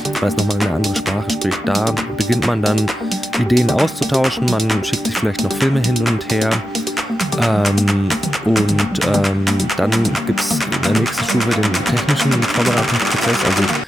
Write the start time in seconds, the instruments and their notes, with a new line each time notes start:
Already playing: ambient pad D4 G4 G5
0.05 synth stab D3 G3 G4, synth arpeggio sound G4, closed hi-hat
0.16 kick, clap, closed hi-hat
0.28 synth arpeggio sound A#3
0.39 synth arpeggio sound G3, open hi-hat
0.51 closed hi-hat
0.61 synth arpeggio sound A#3, kick, clap, closed hi-hat
0.73 synth arpeggio sound G4
0.84 open hi-hat
0.96 synth arpeggio sound A#3, closed hi-hat
1.07 synth arpeggio sound G3, kick, clap, closed hi-hat
1.30 synth arpeggio sound A#3, open hi-hat
1.41 synth arpeggio sound G4, closed hi-hat
1.52 kick, clap, closed hi-hat
1.64 synth arpeggio sound A#3
1.75 synth arpeggio sound G3, open hi-hat
1.87 synth stab D3 G3 G4, closed hi-hat
1.98 synth arpeggio sound A#3, kick, clap, closed hi-hat
2.10 synth arpeggio sound G4
2.21 open hi-hat
2.32 synth arpeggio sound A#3, closed hi-hat
2.43 synth arpeggio sound G3, kick, clap, closed hi-hat
2.66 synth arpeggio sound A#3, open hi-hat
2.78 synth arpeggio sound G4, closed hi-hat
2.89 kick, clap, closed hi-hat
3.00 synth arpeggio sound A#3
3.11 synth arpeggio sound G3, open hi-hat
3.23 closed hi-hat
3.34 synth arpeggio sound A#3, kick, clap, closed hi-hat
3.46 synth arpeggio sound G4
3.57 open hi-hat
3.69 synth stab D3 G3 G4, synth arpeggio sound A#3, closed hi-hat
3.80 synth arpeggio sound G3, kick, clap, closed hi-hat
4.02 synth arpeggio sound A#3, open hi-hat
4.14 synth arpeggio sound G4, closed hi-hat
4.25 kick, clap, closed hi-hat
4.37 synth arpeggio sound A#3
4.48 synth arpeggio sound G3, open hi-hat
4.60 closed hi-hat
4.71 synth arpeggio sound A#3, kick, clap, closed hi-hat
4.82 synth arpeggio sound G4
4.93 open hi-hat
5.05 synth arpeggio sound A#3, closed hi-hat
5.16 synth arpeggio sound G3, kick, clap, closed hi-hat
5.39 synth arpeggio sound A#3, open hi-hat
5.50 synth stab D3 G3 G4, synth arpeggio sound G4, closed hi-hat
5.61 kick, clap, closed hi-hat
5.73 synth arpeggio sound A#3
5.84 synth arpeggio sound G3, open hi-hat
5.96 closed hi-hat
6.07 synth arpeggio sound A#3, kick, clap, closed hi-hat
6.19 synth arpeggio sound G4
6.30 kick, open hi-hat
6.41 synth arpeggio sound A#3, closed hi-hat
6.52 synth arpeggio sound G3, kick, clap, closed hi-hat
6.75 synth arpeggio sound A#3, open hi-hat
6.87 synth arpeggio sound G4, closed hi-hat
6.98 kick, clap, closed hi-hat, riser, shaker
7.10 synth arpeggio sound A#3
7.20 synth arpeggio sound G3, clap, open hi-hat, mid tom, shaker
7.32 synth stab D3 G3 G4, closed hi-hat, mid tom, shaker
7.43 synth arpeggio sound A#3, kick, clap, closed hi-hat, shaker
7.55 synth arpeggio sound G3
7.66 clap, open hi-hat, shaker
7.78 synth arpeggio sound A#3, closed hi-hat, shaker
7.89 synth arpeggio sound G3, kick, clap, closed hi-hat, shaker
8.11 synth arpeggio sound A#3, clap, open hi-hat, shaker
8.23 synth arpeggio sound G3, closed hi-hat, mid tom, shaker
8.34 kick, clap, closed hi-hat, shaker
8.46 synth arpeggio sound A#3
8.57 synth arpeggio sound G3, clap, open hi-hat, shaker
8.69 closed hi-hat, mid tom, shaker
8.79 synth arpeggio sound A#3, kick, clap, closed hi-hat, shaker
8.91 synth arpeggio sound G3
9.02 clap, open hi-hat, mid tom, shaker
9.14 synth stab D3 G3 G4, synth arpeggio sound A#3, closed hi-hat, mid tom, shaker
9.25 synth arpeggio sound G3, kick, clap, closed hi-hat, shaker
9.48 synth arpeggio sound A#3, clap, open hi-hat, shaker
9.60 synth arpeggio sound G3, closed hi-hat, shaker
9.70 kick, clap, closed hi-hat, shaker
9.82 synth arpeggio sound A#3
9.93 synth arpeggio sound G3, clap, open hi-hat, shaker
10.05 closed hi-hat, mid tom, shaker
10.16 synth arpeggio sound A#3, kick, clap, closed hi-hat, shaker
10.28 synth arpeggio sound G3
10.39 clap, open hi-hat, shaker
10.51 synth arpeggio sound A#3, closed hi-hat, mid tom, shaker
10.61 synth arpeggio sound G3, kick, clap, closed hi-hat, shaker
10.73 clap
10.84 synth arpeggio sound A#3, clap, open hi-hat, mid tom, shaker
10.96 synth stab D3 G3 G4, synth arpeggio sound G3, clap, closed hi-hat, mid tom, shaker
11.07 kick, clap, closed hi-hat, shaker
11.19 synth arpeggio sound A#3, clap
11.30 synth arpeggio sound G3, clap, open hi-hat, shaker
11.41 clap, closed hi-hat, shaker
11.52 synth arpeggio sound A#3, kick, clap, closed hi-hat, shaker
11.64 synth arpeggio sound G3, clap
11.75 clap, open hi-hat, shaker
11.87 synth arpeggio sound A#3, clap, closed hi-hat, mid tom, shaker
11.98 synth arpeggio sound G3, kick, clap, closed hi-hat, shaker
12.10 clap
12.20 synth arpeggio sound A#3, clap, open hi-hat, shaker
12.32 synth arpeggio sound G3, clap, closed hi-hat, mid tom, shaker
12.43 kick, clap, closed hi-hat, shaker
12.49 clap
12.55 synth arpeggio sound A#3, clap
12.61 clap
12.66 synth arpeggio sound G3, clap, open hi-hat, mid tom, shaker
12.72 clap
12.78 synth stab D3 G3 G4, clap, closed hi-hat, mid tom, shaker
12.83 clap
12.89 synth arpeggio sound A#3, kick, clap, closed hi-hat, shaker
12.95 clap
13.01 synth arpeggio sound G3, clap
13.06 clap
13.11 clap, open hi-hat, shaker
13.17 clap
13.23 synth arpeggio sound A#3, clap, closed hi-hat, shaker
13.29 clap
13.34 synth arpeggio sound G3, kick, clap, closed hi-hat, shaker
13.40 clap
13.46 clap
13.51 clap
13.57 synth arpeggio sound G3, clap, open hi-hat, shaker
13.63 clap
13.69 synth arpeggio sound A#3, clap, closed hi-hat, mid tom, shaker
13.74 clap